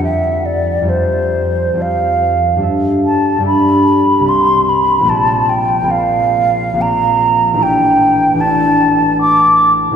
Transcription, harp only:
0.00 0.80 F2 soft
0.00 0.82 G3 soft
0.00 0.84 F4 soft
0.00 0.86 A4 soft
0.00 0.87 C5 soft
0.82 1.72 F2 soft
0.82 1.74 G3 soft
0.82 1.76 F4 soft
0.87 1.78 A4 soft
0.87 1.80 C5 soft
1.74 2.64 F2 soft
1.74 2.56 G3 soft
1.74 2.65 F4 soft
1.79 2.60 A4 soft
1.79 2.67 C5 soft
2.56 3.37 G2 soft
2.56 3.39 G3 soft
2.56 3.40 D4 soft
2.61 3.42 A4 soft
2.61 3.44 E5 soft
3.38 4.27 G2 medium
3.38 4.20 G3 soft
3.38 4.29 D4 soft
3.43 4.29 A4 soft
3.43 4.26 E5 soft
4.20 5.08 C2 soft
4.20 5.09 G3 soft
4.20 5.03 C4 soft
4.25 5.11 B4 soft
4.25 5.12 E5 soft
5.00 5.81 A#1 medium
5.00 5.83 A#3 soft
5.00 5.85 C4 soft
5.06 5.86 A#4 soft
5.06 5.88 D5 soft
5.83 6.72 A#1 medium
5.83 6.75 A#3 soft
5.83 6.76 C4 soft
5.88 6.78 A#4 soft
5.88 6.80 D5 soft
6.73 7.61 A#1 soft
6.73 7.62 A#3 soft
6.78 7.63 C4 soft
6.78 7.63 A#4 soft
6.78 7.59 D5 soft
7.53 8.33 A1 medium
7.53 8.34 D4 soft
7.53 8.37 E4 soft
7.59 8.38 B4 soft
7.59 8.40 D5 soft
8.34 9.90 A1 medium
8.34 9.95 D4 soft
8.34 9.92 E4 soft
8.39 9.95 B4 soft
8.39 9.95 D5 soft
9.91 9.95 A1 medium

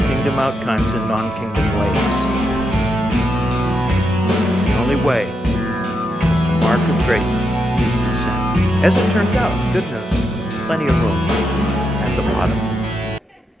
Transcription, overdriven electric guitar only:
0.00 0.38 A2 loud
1.56 1.94 D#3 loud
1.95 2.71 C3 medium
2.72 3.10 A2 medium
3.11 3.88 B2 loud
3.89 4.66 F#3 medium
4.67 5.05 B2 loud
6.22 6.99 E3 loud
7.00 7.76 B2 loud
7.78 8.54 B2 loud
8.56 9.32 F#3 loud
9.33 9.71 B2 loud
10.89 11.26 E3 loud
11.28 12.04 C#3 loud
12.05 12.43 B2 medium
12.45 13.18 A2 medium
12.84 13.18 E4 medium

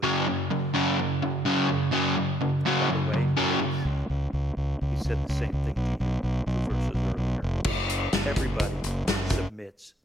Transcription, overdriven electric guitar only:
0.03 0.25 F#2 medium
0.03 0.26 C#3 medium
0.03 0.26 F#3 medium
0.28 0.49 F#2 soft
0.28 0.49 C#3 medium
0.51 0.72 F#2 soft
0.51 0.72 C#3 medium
0.74 0.97 F#2 medium
0.74 0.97 C#3 medium
0.74 0.97 F#3 medium
0.98 1.20 F#2 soft
0.98 1.20 C#3 medium
1.22 1.44 F#2 soft
1.22 1.44 C#3 medium
1.45 1.68 F#2 medium
1.45 1.68 C#3 medium
1.45 1.68 F#3 medium
1.69 1.91 F#2 medium
1.69 1.91 C#3 medium
1.92 2.15 F#2 medium
1.92 2.16 C#3 medium
1.92 2.16 F#3 medium
2.17 2.39 F#2 soft
2.17 2.39 C#3 medium
2.42 2.63 F#2 medium
2.42 2.63 C#3 medium
2.66 2.88 F#2 medium
2.66 2.88 C#3 medium
2.66 2.88 F#3 medium
2.89 3.11 F#2 medium
2.89 3.11 C#3 medium
3.14 3.35 F#2 medium
3.14 3.35 C#3 medium
3.37 3.58 F#2 medium
3.37 3.59 C#3 medium
3.37 3.59 F#3 medium
3.59 3.81 F#2 medium
3.59 3.81 C#3 medium

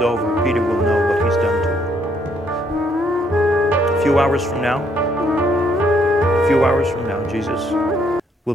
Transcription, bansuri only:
0.19 0.40 D#4 medium
0.19 0.23 F4 medium
0.38 0.82 F4 medium
0.80 1.23 G#4 medium
0.80 0.85 A4 medium
1.22 1.84 A#4 medium
2.70 2.92 D#4 medium
2.91 3.30 F4 medium
3.31 3.75 G#4 medium
3.73 3.79 C#5 medium
3.78 4.35 A#4 loud
5.19 5.24 F4 medium
5.23 5.40 D#4 medium
5.39 5.82 F4 medium
5.81 6.24 G#4 medium
6.23 6.84 A#4 loud
7.70 7.92 D#4 medium
7.90 7.96 G#4 medium
7.95 8.20 F4 medium

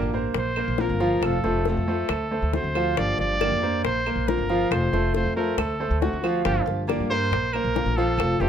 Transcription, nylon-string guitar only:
0.00 0.13 D3 medium
0.00 0.13 F3 medium
0.00 0.14 A#3 medium
0.00 0.13 D4 medium
0.00 0.12 G4 medium
0.13 0.34 A#3 soft
0.13 0.34 G4 soft
0.35 muted nylon-string guitar stroke medium
0.78 1.00 D3 medium
0.78 1.00 A#3 medium
0.78 1.00 C4 medium
0.78 1.00 F4 medium
1.01 1.23 A#3 soft
1.01 1.22 C4 soft
1.01 1.22 F4 soft
1.23 1.44 C3 medium
1.23 1.44 F3 medium
1.23 1.44 A3 medium
1.23 1.44 C4 medium
1.23 1.44 F4 medium
1.46 1.67 A3 soft
1.46 1.67 C4 soft
1.46 1.66 F4 soft
1.67 1.87 C3 medium
1.67 1.88 F3 medium
1.67 1.88 A3 medium
1.67 1.88 C4 medium
1.67 1.87 F4 medium
1.88 2.09 A3 soft
1.88 2.10 C4 soft
1.88 2.09 F4 soft
2.10 muted nylon-string guitar stroke medium
2.53 2.74 D3 medium
2.53 2.75 A3 medium
2.53 2.75 C4 medium
2.53 2.75 F#4 medium
2.76 2.97 A3 soft
2.76 2.97 C4 soft
2.76 2.96 F#4 soft
2.97 3.18 D3 medium
2.97 3.18 F3 medium
2.97 3.18 A#3 medium
2.97 3.18 D4 medium
2.97 3.19 G4 medium
3.20 3.40 A#3 soft
3.20 3.41 D4 soft
3.20 3.40 G4 medium
3.40 3.61 D3 medium
3.40 3.61 F3 medium
3.40 3.62 A#3 medium
3.40 3.62 D4 medium
3.40 3.61 G4 medium
3.63 3.84 D4 soft
3.63 3.83 G4 soft
3.85 muted nylon-string guitar stroke medium
4.27 4.48 D3 medium
4.27 4.49 A#3 medium
4.27 4.49 C4 medium
4.27 4.49 F4 medium
4.50 4.71 A#3 soft
4.50 4.71 C4 soft
4.50 4.70 F4 soft
4.71 4.92 C3 medium
4.71 4.92 F3 medium
4.71 4.92 A3 medium
4.71 4.92 C4 medium
4.71 4.92 F4 medium
4.93 5.14 A3 soft
4.93 5.14 F4 soft
5.15 5.35 C3 medium
5.15 5.36 F3 medium
5.15 5.36 A3 medium
5.15 5.36 C4 medium
5.15 5.35 F4 medium
5.37 5.57 A3 soft
5.37 5.57 C4 soft
5.37 5.57 F4 medium
5.57 muted nylon-string guitar stroke medium
6.01 6.22 D3 medium
6.01 6.23 A3 medium
6.01 6.23 C4 medium
6.01 6.22 F#4 medium
6.23 6.45 A3 soft
6.23 6.45 C4 soft
6.23 6.44 F#4 soft
6.45 6.66 D3 medium
6.45 6.66 F3 medium
6.45 6.66 A#3 medium
6.45 6.67 D4 medium
6.45 6.65 G4 medium
6.66 6.88 A#3 soft
6.66 6.88 D4 soft
6.66 6.88 G4 medium
6.87 7.09 D3 medium
6.87 7.09 F3 medium
6.87 7.10 A#3 medium
6.87 7.10 D4 medium
6.87 7.09 G4 medium
7.10 7.31 A#3 soft
7.10 7.32 D4 soft
7.10 7.31 G4 soft
7.33 muted nylon-string guitar stroke medium
7.74 7.96 D3 medium
7.74 7.96 A#3 medium
7.74 7.97 C4 medium
7.74 7.96 F4 medium
7.97 8.18 A#3 soft
7.97 8.18 C4 soft
7.97 8.18 F4 soft
8.18 8.39 C3 medium
8.18 8.40 F3 medium
8.18 8.40 A3 medium
8.18 8.39 C4 medium
8.18 8.38 F4 medium
8.40 8.48 A3 soft
8.40 8.48 C4 soft
8.40 8.48 F4 medium

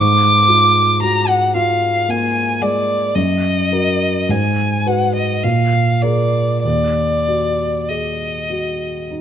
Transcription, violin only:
0.00 1.02 D6 medium
1.03 1.30 A#5 medium
1.28 1.55 F#5 medium
1.56 2.11 F5 medium
2.10 2.63 G#5 medium
2.62 3.16 D5 medium
3.15 4.32 D#5 medium
4.30 4.88 G#5 medium
4.87 5.15 F#5 medium
5.15 5.45 D#5 medium
5.43 6.03 F5 medium
6.02 6.63 D5 medium
6.64 7.90 D5 medium
7.88 9.10 D#5 soft

